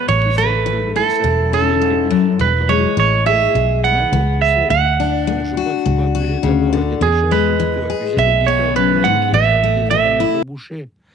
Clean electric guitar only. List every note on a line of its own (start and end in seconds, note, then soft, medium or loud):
0.09 0.35 C#5 medium
0.38 0.91 B4 medium
0.96 1.53 A4 medium
1.54 2.41 A4 medium
2.41 2.70 B4 medium
2.69 2.98 C#5 medium
3.00 3.26 C#5 medium
3.27 3.80 E5 medium
3.84 4.41 F#5 loud
4.42 4.70 E5 medium
4.70 6.40 F#5 medium
7.02 7.32 G#4 medium
7.32 8.21 B4 medium
8.19 8.48 E5 medium
8.47 8.76 C#5 medium
8.76 9.05 B4 medium
9.04 9.34 F#5 loud
9.34 9.89 E5 loud
9.90 10.43 E5 medium